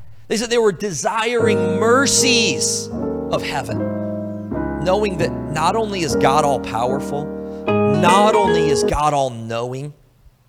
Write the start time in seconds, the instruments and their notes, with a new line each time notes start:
1.39 grand piano G#2 D#3 F#3 B3 A#4
2.16 grand piano D#3 A#3 G#4
2.91 grand piano D#2 D#3
2.97 grand piano F#3 C#4
3.02 grand piano A4
3.69 grand piano G#2 D#4
3.74 grand piano F#3 E4
3.80 grand piano C5
4.51 grand piano C#2 C#3 E3 D#4
4.56 grand piano B4
5.18 grand piano B2 F#3 E4 C#5
6.08 grand piano D#2 D#3 G3 C#4
6.13 grand piano A#4
6.87 grand piano G3 A#3 D#4 A#4
7.67 grand piano G#2 G#3, hollow-body jazz guitar G#4
7.94 hollow-body jazz guitar F#4
8.06 grand piano G#3 A#3 B3 F#4, hollow-body jazz guitar B4
8.33 hollow-body jazz guitar A#4
8.44 grand piano D#2, hollow-body jazz guitar G#4
8.82 grand piano G#3 A#3 B3 F#4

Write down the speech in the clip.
They said they were desiring mercies of heaven, knowing that not only is God all powerful, not only is God all knowing,